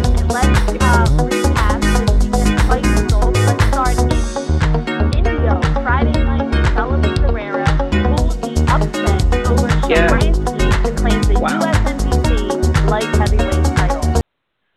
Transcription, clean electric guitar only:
X:1
M:4/4
L:1/16
Q:1/4=118
K:Ebm
V:1 name="Clean electric guitar"
=B, z _B, z2 ^G, z G, z =B, z D z D z C | A, z C z2 B, z A, z C z D z D z C | E z D z2 B, z A, z B, z D z D z B, | E z D z2 B, z A, z B, z D z D z =B, |
=B, z _B, z2 ^G, z G, z =B, z D z D z C | A, z C z2 B, z A, z C z D z D z C | E z D z2 B, z A, z B, z D z D z B, |]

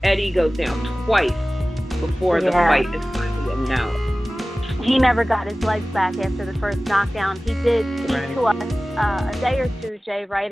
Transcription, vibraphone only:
X:1
M:4/4
L:1/8
Q:"Swing 16ths" 1/4=97
K:Ebm
V:1 name="Vibraphone"
z [B,CEG] z3 [B,CEF] z2 | [A,CE=G] z4 [A,C=DF] z [_G,B,_DF] | [G,B,DF]3 [B,DFG]3 z2 | z [B,DG]2 [B,DFG]3 [G,B,DG] z |]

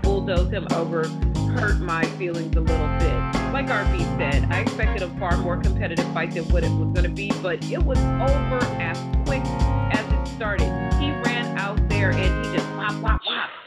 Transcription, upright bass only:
X:1
M:4/4
L:1/16
Q:"Swing 16ths" 1/4=91
K:Bbm
V:1 name="Upright bass" clef=bass
B,,,2 A,,, z4 B,,, A,,,2 z6 | F,,,4 =A,,,2 z2 B,,,2 _A,,,2 z3 _C,, | B,,,2 A,,, z4 B,,, A,,,2 z6 | F,,,4 =A,,,2 z2 B,,,2 _A,,,2 z3 _C,, |
B,,,2 A,,, z4 B,,, A,,,2 z6 |]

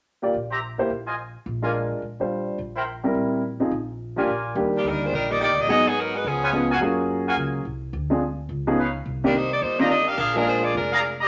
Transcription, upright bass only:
X:1
M:4/4
L:1/8
Q:"Swing" 1/4=213
K:Eb
V:1 name="Upright bass" clef=bass
z2 B,,,3 z B,,,2- | B,,, z B,,,3 z B,,,2- | B,,, z B,,,3 z B,,,2- | B,,, z B,,,3 z B,,,2 |
E,,2 D,,2 B,,,2- (3B,,, D,, B,,, | A,,,4 _D,,4 | _G,,4 _D,,2 C,,2 | D,,4 _D,,4 |
C,,4 G,,,4 | B,,,4 F,,,4 |]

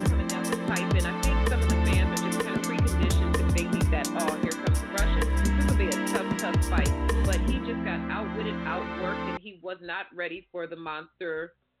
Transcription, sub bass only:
X:1
M:4/4
L:1/16
Q:"Swing 16ths" 1/4=128
K:Dm
V:1 name="Sub bass" clef=bass
D,, z8 z A,,, C,, D,,4 | D,, z6 z D,,4 D,, z3 | C,, z8 z G,,, B,,, C,,4 | C,, z6 z C,,4 C,,2 B,,,2 |
z16 |]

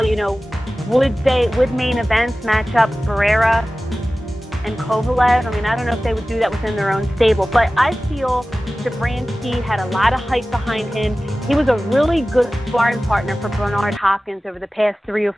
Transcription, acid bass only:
X:1
M:4/4
L:1/16
Q:"Swing 16ths" 1/4=120
K:Eb
V:1 name="Acid bass" clef=bass
E,, z3 E,, A,, E, z F,, D,, E,, F,, E,2 D,, A,, | E,, z3 E,, A,, E, z F,, D,, E,, F,, E,2 D,, A,, | E,, z3 E,, A,, E, z F,, D,, E,, F,, E,2 D,, A,, | E,, z3 E,, A,, E, z F,, D,, E,, z E,, E, E,, z |
A,, z3 A,, D, A, z B,, G,, A,, B,, A,,2 G,, D, | A,, z3 A,, D, A, z B,, G,, A,, B,, A,,2 G,, D, | A,, z3 A,, D, A, z B,, G,, A,, B,, A,,2 G,, D, |]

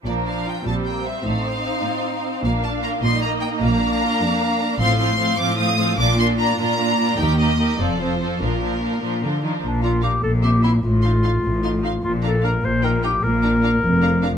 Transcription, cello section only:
X:1
M:6/8
L:1/8
Q:3/8=100
K:Bb
V:1 name="Cello section" clef=bass
B,,3 B,,3 | A,,3 A,,3 | B,,3 B,,3 | B,,3 F,,3 |
A,,3 A,,3 | B,,3 B,,3 | E,,3 F,,3 | B,,3 B,, D, E, |
B,,3 B,,3 | A,,3 A,,3 | B,,3 B,,3 | B,,3 F,,3 |]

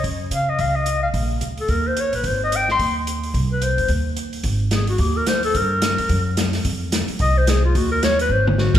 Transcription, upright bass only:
X:1
M:4/4
L:1/8
Q:"Swing" 1/4=218
K:Ab
V:1 name="Upright bass" clef=bass
_G,,2 D,2 D,,4 | B,,,2 =D,,2 E,,3 B,,, | A,,,4 E,,4 | C,,3 G,,, E,,4 |
A,,,4 E,,4 | G,,3 F,, _G,,4 | F,,3 z C,,4 | E,,4 A,,,3 z |]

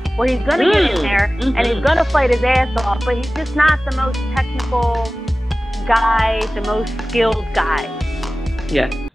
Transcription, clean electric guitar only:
X:1
M:4/4
L:1/8
Q:1/4=132
K:Bm
V:1 name="Clean electric guitar"
G2 F E4 G | c2 B A2 B z2 | c2 B A4- A | ^G2 F E2 F z2 |
^G2 F E4 G |]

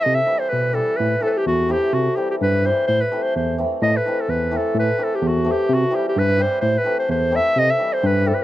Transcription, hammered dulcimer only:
X:1
M:2/4
L:1/8
Q:"Swing 16ths" 1/4=128
K:Am
V:1 name="Hammered dulcimer"
z [E,G,CE] z [E,G,CE] | z [E,A,CE] z [E,A,CE] | z [E,G,CE] z [E,G,CE] | z [E,A,CE] z [E,A,CE] |
z [E,A,CE] z [E,A,CE] | z [E,A,CE] z [E,A,CE] | z [E,G,CE] z [E,G,CE] | z [E,A,CE] z [E,A,CE] |
z [E,G,CE] z [E,G,CE] |]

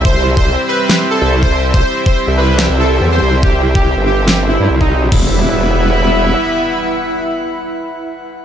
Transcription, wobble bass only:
X:1
M:4/4
L:1/16
Q:1/4=142
K:Em
V:1 name="Wobble bass" clef=bass
C,, C,,4 z6 C,,4- C,, | C,, z4 C,,4 C,,3 E,,2 C,,2- | C,, C,,4 G,,,6 G,, C,,4 | E,,,12 z4 |
z16 |]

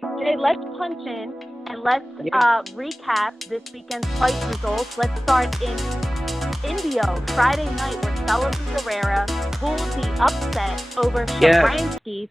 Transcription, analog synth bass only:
X:1
M:4/4
L:1/16
Q:"Swing 16ths" 1/4=120
K:C#m
V:1 name="Analog synth bass" clef=bass
z16 | z16 | C,,2 B,,, C,, z6 C,, C,, z2 G,,,2 | C,,2 B,,, C,, z4 C,,2 C,,4 G,,, z |
C,,2 B,,, C,, z6 C,, C,, z2 G,,,2 | C,,2 B,,, C,, z4 C,,4- C,, z G,,, z |]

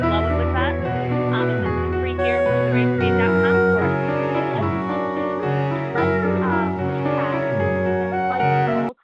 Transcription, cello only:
X:1
M:11/8
L:1/8
Q:1/4=111
K:F#m
V:1 name="Cello" clef=bass
E,,3 B,,3 E,, z2 B,,2 | F,,3 C,3 F,, z2 C,2 | F,,3 C,3 F,, z2 C,2 |]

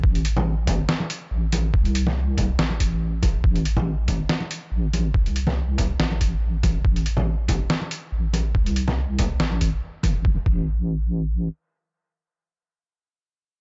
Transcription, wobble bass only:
X:1
M:4/4
L:1/8
Q:"Swing 16ths" 1/4=141
K:Am
V:1 name="Wobble bass" clef=bass
A,,,4 z2 A,,,2 | C,,4 A,,,4 | A,,,4 z2 A,,,2 | C,,4 A,,,4 |
A,,,4 z2 A,,,2 | C,,4 A,,,2 z G,,, | A,,, A,,,4- A,,, z2 | z8 |]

